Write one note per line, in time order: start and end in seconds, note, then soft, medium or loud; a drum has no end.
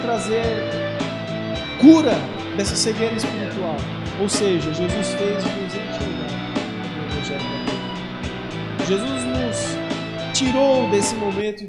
0.00 0.11 B1 loud
0.00 0.14 B2 medium
0.00 0.15 E3 medium
0.00 0.15 B3 loud
0.00 0.16 E4 loud
0.00 4.85 E4 medium
0.00 0.16 G4 loud
0.00 0.40 B4 medium
0.00 0.42 E5 medium
0.00 4.84 G5 medium
0.00 0.40 B5 medium
0.00 tambourine soft
0.15 0.40 B1 medium
0.15 0.42 B2 medium
0.15 0.43 E3 medium
0.15 0.42 B3 medium
0.15 0.43 E4 loud
0.15 0.45 G4 loud
0.15 closed hi-hat medium
0.15 tambourine medium
0.31 tambourine soft
0.42 0.68 A1 loud
0.42 0.71 A2 loud
0.42 0.71 E3 loud
0.42 0.72 A3 loud
0.42 0.71 C4 loud
0.42 0.72 E4 loud
0.42 4.85 A4 medium
0.42 0.95 D5 loud
0.42 4.85 C6 medium
0.42 kick loud
0.42 closed hi-hat loud
0.71 0.96 A1 loud
0.71 0.99 A2 medium
0.71 0.98 E3 medium
0.71 0.99 A3 medium
0.71 0.99 C4 medium
0.71 0.99 E4 loud
0.71 closed hi-hat medium
0.71 tambourine medium
0.99 1.23 A1 loud
0.99 1.26 A2 medium
0.99 1.27 E3 loud
0.99 1.27 A3 loud
0.99 1.28 C4 loud
0.99 1.27 E4 loud
0.99 1.51 E5 medium
0.99 snare loud
0.99 closed hi-hat loud
0.99 tambourine medium
0.99 tambourine loud
1.13 tambourine medium
1.27 1.51 A1 loud
1.27 1.53 A2 medium
1.27 1.53 E3 medium
1.27 1.54 A3 medium
1.27 1.54 C4 medium
1.27 1.54 E4 medium
1.27 closed hi-hat medium
1.54 1.79 D2 loud
1.54 1.81 A2 loud
1.54 1.81 E3 medium
1.54 1.81 A3 loud
1.54 1.81 C4 loud
1.54 1.82 E4 loud
1.54 2.62 G5 loud
1.54 kick medium
1.54 closed hi-hat loud
1.69 tambourine soft
1.82 2.07 A1 medium
1.82 2.08 A2 medium
1.82 2.09 E3 medium
1.82 2.10 A3 medium
1.82 2.10 C4 medium
1.82 2.10 E4 medium
1.82 closed hi-hat medium
1.82 tambourine medium
1.96 tambourine soft
2.10 2.35 G2 medium
2.10 2.36 A2 loud
2.10 2.37 E3 loud
2.10 2.37 A3 loud
2.10 2.37 C4 loud
2.10 2.38 E4 loud
2.10 snare loud
2.10 closed hi-hat loud
2.10 tambourine medium
2.10 tambourine loud
2.37 2.63 G1 medium
2.37 2.64 A2 medium
2.37 2.65 E3 medium
2.37 2.65 A3 loud
2.37 2.65 C4 loud
2.37 2.66 E4 loud
2.37 closed hi-hat medium
2.37 tambourine medium
2.66 2.91 A1 loud
2.66 2.92 A2 loud
2.66 2.93 E3 loud
2.66 2.93 A3 loud
2.66 2.93 C4 medium
2.66 2.94 E4 loud
2.66 2.93 F#5 loud
2.66 kick loud
2.66 closed hi-hat loud
2.80 snare soft
2.80 tambourine soft
2.93 3.19 A1 medium
2.93 3.21 A2 medium
2.93 3.21 E3 medium
2.93 3.22 A3 medium
2.93 3.22 C4 medium
2.93 3.23 E4 medium
2.93 closed hi-hat medium
2.93 tambourine medium
2.98 3.48 E5 medium
3.21 3.47 A1 loud
3.21 3.49 A2 loud
3.21 3.49 E3 loud
3.21 3.50 A3 medium
3.21 closed hi-hat medium
3.21 tambourine loud
3.23 3.50 C4 loud
3.23 3.51 E4 loud
3.23 snare loud
3.23 tambourine loud
3.36 tambourine medium
3.50 3.74 A1 medium
3.50 3.77 A2 medium
3.50 3.77 E3 medium
3.50 3.78 A3 medium
3.50 3.78 C4 medium
3.50 3.78 E4 medium
3.50 closed hi-hat medium
3.50 tambourine soft
3.63 tambourine soft
3.78 4.02 A1 loud
3.78 4.04 A2 medium
3.78 4.05 E3 medium
3.78 4.05 A3 loud
3.78 4.05 C4 loud
3.78 4.06 E4 loud
3.78 kick loud
3.78 closed hi-hat loud
3.92 tambourine soft
4.04 4.30 G1 medium
4.04 4.33 A2 medium
4.04 4.33 E3 medium
4.04 4.33 A3 medium
4.04 4.34 C4 medium
4.04 4.34 E4 medium
4.04 kick medium
4.04 closed hi-hat medium
4.04 tambourine medium
4.18 tambourine soft
4.31 4.58 A1 medium
4.31 4.88 E5 medium
4.31 closed hi-hat loud
4.31 tambourine loud
4.34 4.61 A2 medium
4.34 4.61 E3 loud
4.34 4.62 A3 loud
4.34 4.62 C4 loud
4.34 4.62 E4 loud
4.34 snare loud
4.34 tambourine loud
4.60 4.86 A1 medium
4.60 4.88 A2 medium
4.60 4.88 E3 medium
4.60 4.88 A3 medium
4.60 4.88 C4 medium
4.60 4.88 E4 medium
4.60 kick medium
4.60 closed hi-hat medium
4.60 tambourine medium
4.88 5.14 B1 loud
4.88 5.17 B2 loud
4.88 5.16 F#3 medium
4.88 5.18 B3 loud
4.88 5.17 D4 loud
4.88 7.11 D4 medium
4.88 9.32 B4 medium
4.88 5.42 D5 medium
4.88 7.11 F#5 medium
4.88 7.10 B5 medium
4.88 kick loud
4.88 crash loud
4.88 tambourine soft
5.17 5.42 B1 medium
5.17 5.45 B2 medium
5.17 5.44 F#3 medium
5.17 5.46 B3 medium
5.17 5.45 D4 medium
5.17 closed hi-hat medium
5.17 tambourine medium
5.42 5.69 B1 loud
5.42 5.72 B2 loud
5.42 5.71 F#3 medium
5.42 5.73 B3 loud
5.42 5.72 D4 loud
5.42 5.95 E5 medium
5.42 snare loud
5.42 closed hi-hat loud
5.42 tambourine loud
5.60 tambourine medium
5.72 5.97 B1 medium
5.72 5.99 B2 medium
5.72 5.99 F#3 medium
5.72 6.00 B3 loud
5.72 6.00 D4 medium
5.72 closed hi-hat medium
5.97 6.25 E2 medium
5.97 6.27 B2 medium
5.97 6.28 F#3 medium
5.97 7.09 F#5 loud
5.97 kick loud
5.97 closed hi-hat loud
6.01 6.28 B3 loud
6.01 6.28 D4 loud
6.15 tambourine soft
6.28 6.53 B1 medium
6.28 6.55 B2 medium
6.28 6.56 F#3 medium
6.28 6.56 B3 medium
6.28 6.56 D4 medium
6.28 closed hi-hat medium
6.28 tambourine medium
6.44 tambourine soft
6.56 6.81 A2 medium
6.56 6.83 B2 loud
6.56 6.83 F#3 loud
6.56 snare loud
6.56 closed hi-hat loud
6.56 tambourine loud
6.57 6.83 B3 loud
6.57 6.84 D4 loud
6.57 tambourine loud
6.84 7.09 A1 medium
6.84 7.10 B2 medium
6.84 7.10 F#3 medium
6.84 7.10 B3 medium
6.84 7.11 D4 loud
6.84 closed hi-hat medium
6.84 tambourine medium
6.99 tambourine soft
7.09 7.36 B1 loud
7.09 7.38 B2 loud
7.09 7.39 G3 loud
7.09 7.39 B3 loud
7.09 11.42 E4 medium
7.09 7.40 E4 loud
7.09 7.39 G5 loud
7.09 11.42 G5 medium
7.09 9.32 B5 medium
7.09 kick loud
7.09 closed hi-hat medium
7.09 tambourine soft
7.39 7.64 B1 medium
7.39 7.66 B2 medium
7.39 7.67 G3 medium
7.39 7.66 B3 medium
7.39 7.67 E4 medium
7.39 7.91 B5 loud
7.39 closed hi-hat medium
7.39 tambourine medium
7.66 7.93 B1 loud
7.66 7.94 B2 loud
7.66 7.95 G3 medium
7.66 7.95 B3 medium
7.66 7.95 E4 loud
7.66 snare loud
7.66 closed hi-hat loud
7.66 tambourine loud
7.82 tambourine medium
7.95 8.20 B1 medium
7.95 8.21 B2 medium
7.95 8.22 G3 medium
7.95 8.22 B3 medium
7.95 8.23 E4 loud
7.95 closed hi-hat medium
7.95 tambourine soft
8.22 8.48 B1 loud
8.22 8.49 B2 medium
8.22 8.50 G3 medium
8.22 8.50 B3 medium
8.22 8.51 E4 medium
8.22 kick loud
8.22 closed hi-hat loud
8.38 tambourine soft
8.50 8.76 A1 medium
8.50 8.78 B2 medium
8.50 8.79 G3 medium
8.50 8.78 B3 medium
8.50 8.79 E4 medium
8.50 closed hi-hat medium
8.50 tambourine medium
8.66 tambourine soft
8.79 9.04 B1 loud
8.79 9.05 B2 medium
8.79 9.07 G3 loud
8.79 9.07 B3 loud
8.79 9.08 E4 loud
8.79 9.37 E5 medium
8.79 snare loud
8.79 closed hi-hat loud
8.79 tambourine loud
8.93 tambourine soft
9.07 9.35 G1 medium
9.07 9.33 B2 medium
9.07 9.34 G3 medium
9.07 9.34 B3 medium
9.07 9.35 E4 loud
9.07 closed hi-hat medium
9.07 tambourine medium
9.34 9.59 A1 loud
9.34 9.62 A2 loud
9.34 9.61 E3 loud
9.34 9.62 A3 loud
9.34 9.62 C4 loud
9.34 9.63 E4 loud
9.34 11.42 A4 medium
9.34 9.65 D5 loud
9.34 11.42 C6 medium
9.34 kick loud
9.34 closed hi-hat loud
9.62 9.88 A1 loud
9.62 9.89 A2 medium
9.62 9.90 E3 medium
9.62 9.90 A3 medium
9.62 9.90 C4 medium
9.62 9.91 E4 medium
9.62 closed hi-hat medium
9.62 tambourine medium
9.67 10.22 E5 loud
9.90 10.16 A1 loud
9.90 10.18 A2 medium
9.90 10.18 E3 medium
9.90 10.19 A3 loud
9.90 10.19 C4 loud
9.90 10.20 E4 loud
9.90 snare loud
9.90 closed hi-hat loud
9.90 tambourine loud
10.05 tambourine medium
10.18 10.43 A1 medium
10.18 10.45 A2 medium
10.18 10.45 E3 medium
10.18 10.46 A3 medium
10.18 10.46 C4 loud
10.18 10.46 E4 medium
10.18 10.46 G5 loud
10.18 closed hi-hat medium
10.18 tambourine soft
10.46 10.71 D2 medium
10.46 10.73 A2 medium
10.46 10.73 E3 medium
10.46 10.73 A3 loud
10.46 10.74 C4 medium
10.46 10.74 E4 loud
10.46 11.42 A5 loud
10.46 kick medium
10.46 closed hi-hat loud
10.62 tambourine soft
10.74 10.99 A1 loud
10.74 11.01 A2 medium
10.74 11.02 E3 medium
10.74 11.02 A3 loud
10.74 11.02 C4 medium
10.74 11.02 E4 medium
10.74 closed hi-hat medium
10.74 tambourine medium
10.91 tambourine soft
11.02 11.27 G2 loud
11.02 11.29 A2 medium
11.02 11.29 E3 medium
11.02 11.30 A3 loud
11.02 11.30 C4 loud
11.02 11.30 E4 loud
11.02 snare loud
11.02 closed hi-hat loud
11.02 tambourine loud
11.04 tambourine loud
11.30 11.42 G1 medium
11.30 11.42 A2 medium
11.30 11.42 E3 medium
11.30 11.42 A3 medium
11.30 11.42 C4 loud
11.30 11.42 E4 loud
11.30 closed hi-hat medium
11.30 tambourine medium